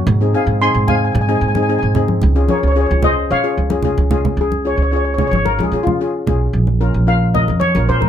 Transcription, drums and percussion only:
0.07 low conga medium
0.88 low conga medium
1.15 high conga medium
1.55 high conga medium
1.95 low conga medium
2.08 high conga medium
2.22 low conga medium
2.49 high conga medium
3.02 low conga medium
3.70 high conga medium
3.83 low conga medium
3.98 high conga medium
4.11 low conga medium
4.25 low conga medium
4.52 high conga medium
5.18 low conga medium
5.33 high conga medium
5.46 high conga medium
5.60 high conga medium
5.87 high conga medium
5.87 low conga medium
6.27 low conga medium
6.67 high conga medium
7.35 low conga medium
7.48 high conga medium
7.61 high conga medium
7.75 high conga medium
8.02 high conga medium
8.02 low conga medium

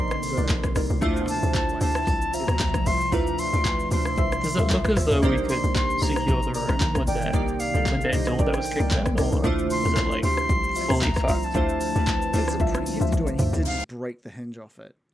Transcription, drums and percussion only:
0.11 cross-stick loud
0.11 shaker medium
0.23 open hi-hat medium
0.23 shaker loud
0.37 low bongo medium
0.37 shaker medium
0.49 kick medium
0.49 clap loud
0.49 high bongo medium
0.49 shaker medium
0.64 kick medium
0.64 cross-stick loud
0.64 low bongo medium
0.64 shaker medium
0.76 cross-stick loud
0.76 open hi-hat medium
0.76 shaker loud
0.90 shaker soft
1.02 kick loud
1.02 low conga medium
1.02 shaker medium
1.16 shaker medium
1.28 open hi-hat medium
1.28 shaker loud
1.43 shaker medium
1.54 kick loud
1.54 clap loud
1.54 high bongo medium
1.54 low conga medium
1.54 shaker medium
1.69 shaker medium
1.81 open hi-hat medium
1.81 shaker loud
1.95 cross-stick loud
1.95 shaker soft
2.07 kick loud
2.07 low conga medium
2.07 shaker medium
2.22 shaker medium
2.34 open hi-hat medium
2.34 shaker loud
2.47 cross-stick loud
2.47 low bongo medium
2.47 shaker medium
2.59 kick medium
2.59 clap loud
2.59 high bongo medium
2.59 shaker medium
2.74 kick loud
2.74 cross-stick loud
2.74 low bongo medium
2.74 shaker medium
2.86 open hi-hat medium
2.86 shaker loud
3.01 shaker medium
3.12 kick loud
3.12 low conga medium
3.12 shaker medium
3.27 shaker medium
3.39 open hi-hat medium
3.39 shaker loud
3.53 shaker medium
3.64 kick medium
3.64 clap medium
3.64 high bongo medium
3.64 low conga medium
3.64 shaker medium
3.80 shaker soft
3.90 open hi-hat medium
3.90 low bongo medium
3.90 shaker medium
4.05 cross-stick medium
4.05 shaker medium
4.18 kick loud
4.18 low conga medium
4.18 shaker medium
4.32 cross-stick medium
4.32 shaker medium
4.44 open hi-hat medium
4.44 shaker loud
4.58 low bongo medium
4.58 shaker medium
4.70 kick medium
4.70 clap loud
4.70 high bongo medium
4.70 shaker medium
4.85 kick medium
4.85 cross-stick loud
4.85 low bongo medium
4.85 shaker medium
4.97 cross-stick loud
4.97 open hi-hat medium
4.97 shaker loud
5.11 shaker medium
5.23 kick loud
5.23 low conga medium
5.23 shaker medium
5.37 shaker medium
5.49 open hi-hat medium
5.49 shaker loud
5.64 shaker medium
5.75 kick loud
5.75 clap medium
5.75 high bongo medium
5.75 low conga medium
5.75 shaker medium
5.90 shaker soft
6.02 open hi-hat medium
6.02 shaker loud
6.16 cross-stick medium
6.16 shaker medium
6.28 kick loud
6.28 low conga medium
6.28 shaker medium
6.43 shaker medium
6.54 open hi-hat medium
6.54 shaker loud
6.68 cross-stick loud
6.68 low bongo medium
6.68 shaker medium
6.81 kick medium
6.81 clap loud
6.81 high bongo medium
6.81 shaker medium
6.95 kick loud
6.95 cross-stick loud
6.95 low bongo medium
6.95 shaker medium
7.07 open hi-hat medium
7.07 shaker loud
7.22 shaker medium
7.33 kick loud
7.33 low conga medium
7.33 shaker medium
7.48 shaker medium
7.60 open hi-hat medium
7.60 shaker loud
7.75 shaker medium
7.85 kick medium
7.85 clap loud
7.85 high bongo medium
7.85 low conga medium
7.85 shaker medium
8.01 shaker soft
8.13 open hi-hat medium
8.13 shaker loud
8.27 cross-stick medium
8.27 shaker medium
8.39 kick loud
8.39 low conga medium
8.39 shaker medium
8.53 cross-stick medium
8.53 shaker medium
8.65 open hi-hat medium
8.65 shaker loud
8.79 low bongo medium
8.79 shaker medium
8.91 kick medium
8.91 clap loud
8.91 high bongo medium
8.91 shaker medium
9.06 kick loud
9.06 cross-stick loud
9.06 low bongo medium
9.06 shaker medium
9.18 cross-stick loud
9.18 open hi-hat medium
9.18 shaker loud
9.32 shaker soft
9.44 kick loud
9.44 low conga medium
9.44 shaker medium
9.59 shaker medium
9.70 open hi-hat medium
9.70 shaker loud
9.85 shaker soft
9.96 kick loud
9.96 clap loud
9.96 high bongo medium
9.96 low conga medium
9.96 shaker medium
10.11 shaker soft
10.23 open hi-hat medium
10.23 shaker loud
10.37 cross-stick medium
10.37 shaker medium
10.49 kick loud
10.49 low conga medium
10.49 shaker medium
10.64 shaker medium
10.76 open hi-hat medium
10.76 shaker loud
10.90 cross-stick loud
10.90 low bongo medium
10.90 shaker medium
11.02 kick medium
11.02 clap loud
11.02 high bongo medium
11.02 shaker medium
11.16 kick loud
11.16 cross-stick loud
11.16 low bongo medium
11.16 shaker medium
11.28 open hi-hat medium
11.28 shaker loud
11.43 shaker soft
11.54 kick loud
11.54 low conga medium
11.54 shaker medium
11.69 shaker medium
11.81 open hi-hat medium
11.81 shaker loud
11.95 shaker medium
12.06 kick medium
12.06 clap loud
12.06 high bongo medium
12.06 low conga medium
12.06 shaker medium
12.22 shaker soft
12.34 open hi-hat medium
12.34 shaker loud
12.48 cross-stick medium
12.48 shaker medium
12.60 kick loud
12.60 low conga medium
12.60 shaker medium
12.74 cross-stick loud
12.74 shaker medium
12.86 open hi-hat medium
12.86 shaker loud
13.00 low bongo medium
13.00 shaker medium
13.12 kick medium
13.12 high tom medium
13.12 high bongo medium
13.12 shaker medium
13.27 low bongo medium
13.27 shaker medium
13.39 mid tom loud
13.39 open hi-hat medium
13.39 shaker loud
13.53 floor tom loud
13.53 shaker medium
13.65 shaker medium
13.80 shaker soft

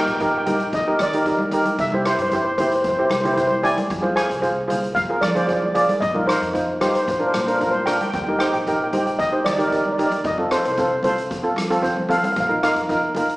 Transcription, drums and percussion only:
0.07 closed hi-hat medium
0.20 kick loud
0.20 closed hi-hat medium
0.46 closed hi-hat medium
0.46 high conga medium
0.46 low conga medium
0.60 closed hi-hat medium
0.73 kick loud
0.73 closed hi-hat medium
0.99 cross-stick medium
0.99 closed hi-hat medium
0.99 high conga medium
1.13 closed hi-hat medium
1.13 low conga medium
1.26 kick medium
1.26 closed hi-hat medium
1.39 high conga medium
1.51 closed hi-hat medium
1.51 low conga medium
1.65 closed hi-hat medium
1.65 high conga medium
1.79 kick loud
1.79 closed hi-hat medium
1.92 high conga medium
2.06 cross-stick medium
2.06 closed hi-hat medium
2.19 closed hi-hat medium
2.31 kick medium
2.31 closed hi-hat medium
2.58 closed hi-hat medium
2.58 high conga medium
2.58 low conga medium
2.72 closed hi-hat medium
2.84 kick loud
2.84 closed hi-hat medium
3.10 cross-stick medium
3.10 closed hi-hat medium
3.10 high conga medium
3.23 closed hi-hat medium
3.23 low conga medium
3.37 kick medium
3.37 closed hi-hat medium
3.51 high conga medium
3.64 closed hi-hat medium
3.64 low conga medium
3.78 closed hi-hat medium
3.78 high conga medium
3.90 kick loud
3.90 closed hi-hat medium
4.04 high conga medium
4.17 cross-stick medium
4.17 closed hi-hat medium
4.31 closed hi-hat medium
4.43 kick medium
4.43 closed hi-hat medium
4.70 closed hi-hat medium
4.70 high conga medium
4.70 low conga medium
4.84 closed hi-hat medium
4.96 kick loud
4.96 closed hi-hat medium
5.22 cross-stick medium
5.22 closed hi-hat medium
5.22 high conga medium
5.35 closed hi-hat medium
5.35 low conga medium
5.49 kick medium
5.49 closed hi-hat medium
5.62 high conga medium
5.75 closed hi-hat medium
5.75 low conga medium
5.89 closed hi-hat medium
5.89 high conga medium
6.02 kick loud
6.02 closed hi-hat medium
6.16 high conga medium
6.29 cross-stick medium
6.29 closed hi-hat loud
6.42 closed hi-hat medium
6.55 kick loud
6.55 closed hi-hat medium
6.81 cross-stick medium
6.81 closed hi-hat medium
6.81 high conga medium
6.81 low conga medium
6.95 closed hi-hat medium
7.08 kick loud
7.08 closed hi-hat medium
7.34 cross-stick medium
7.34 closed hi-hat medium
7.34 high conga medium
7.48 closed hi-hat medium
7.61 kick medium
7.61 closed hi-hat medium
7.75 high conga medium
7.87 cross-stick medium
7.87 closed hi-hat medium
7.87 low conga medium
8.01 closed hi-hat medium
8.01 high conga medium
8.13 kick loud
8.13 closed hi-hat medium
8.27 high conga medium
8.40 cross-stick loud
8.40 closed hi-hat medium
8.54 closed hi-hat medium
8.67 kick medium
8.67 closed hi-hat medium
8.93 closed hi-hat medium
8.93 high conga medium
8.93 low conga medium
9.07 closed hi-hat medium
9.19 kick loud
9.19 closed hi-hat medium
9.45 cross-stick medium
9.45 closed hi-hat medium
9.45 high conga medium
9.59 closed hi-hat medium
9.59 low conga medium
9.72 kick medium
9.72 closed hi-hat medium
9.85 high conga medium
9.98 closed hi-hat medium
9.98 low conga medium
10.12 closed hi-hat medium
10.12 high conga medium
10.24 kick loud
10.24 closed hi-hat medium
10.38 high conga medium
10.51 cross-stick medium
10.51 closed hi-hat medium
10.65 closed hi-hat medium
10.78 kick medium
10.78 closed hi-hat medium
11.03 closed hi-hat medium
11.03 high conga medium
11.03 low conga medium
11.18 closed hi-hat medium
11.31 kick loud
11.31 closed hi-hat medium
11.57 cross-stick medium
11.57 closed hi-hat medium
11.57 high conga medium
11.70 closed hi-hat medium
11.70 low conga medium
11.84 kick medium
11.84 closed hi-hat medium
11.97 high conga medium
12.09 closed hi-hat medium
12.09 low conga medium
12.23 closed hi-hat medium
12.23 high conga medium
12.36 kick loud
12.36 closed hi-hat medium
12.63 cross-stick medium
12.63 closed hi-hat medium
12.76 closed hi-hat medium
12.89 kick medium
12.89 closed hi-hat medium
13.15 closed hi-hat medium
13.15 high conga medium
13.15 low conga medium
13.29 closed hi-hat medium

